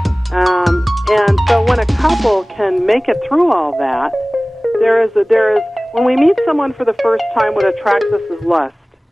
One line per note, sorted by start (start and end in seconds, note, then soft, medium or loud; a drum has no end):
0.00 0.42 A#5 medium
0.05 0.44 A#1 loud
0.05 kick loud
0.05 closed hi-hat medium
0.25 closed hi-hat medium
0.46 0.63 C#6 medium
0.46 closed hi-hat medium
0.66 0.86 A#1 loud
0.66 0.84 F6 medium
0.66 kick loud
0.66 closed hi-hat medium
0.87 1.06 A#1 loud
0.87 1.04 C#6 medium
0.87 closed hi-hat medium
0.97 closed hi-hat medium
1.07 1.36 C6 medium
1.07 closed hi-hat medium
1.17 cross-stick medium
1.17 closed hi-hat medium
1.28 1.67 F2 loud
1.28 kick loud
1.28 closed hi-hat medium
1.38 1.47 A#5 medium
1.48 2.06 G#5 loud
1.48 clap loud
1.48 closed hi-hat medium
1.68 1.88 A#1 loud
1.68 kick loud
1.68 clap loud
1.68 closed hi-hat medium
1.75 closed hi-hat medium
1.82 closed hi-hat soft
1.89 2.28 A#1 loud
1.89 kick loud
1.89 snare medium
1.89 closed hi-hat medium
1.99 snare medium
2.09 2.27 G#5 medium
2.09 snare loud
2.09 closed hi-hat medium
2.09 open hi-hat medium
2.19 snare loud
2.19 closed hi-hat soft
2.30 2.47 F5 loud
2.50 2.68 E5 medium
2.70 2.88 F5 medium
2.91 3.08 F5 medium
3.11 3.69 C5 medium
3.72 3.90 E5 medium
3.93 4.10 F5 medium
4.13 4.31 C#5 medium
4.34 4.63 C5 medium
4.64 4.73 A#4 medium
4.75 5.32 G#4 medium
5.36 5.53 C5 medium
5.56 5.74 F5 medium
5.77 5.94 E5 medium
5.97 6.15 F5 medium
6.17 6.35 F5 medium
6.38 6.95 A#4 medium
6.99 7.16 C#5 medium
7.19 7.37 F5 medium
7.40 7.57 C#5 medium
7.60 7.89 C5 medium
7.91 8.00 A#4 medium
8.01 8.47 G#4 loud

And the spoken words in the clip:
Um, and so when a couple can make it through all that there is a, there is when we meet someone for the first time what attracts us is lust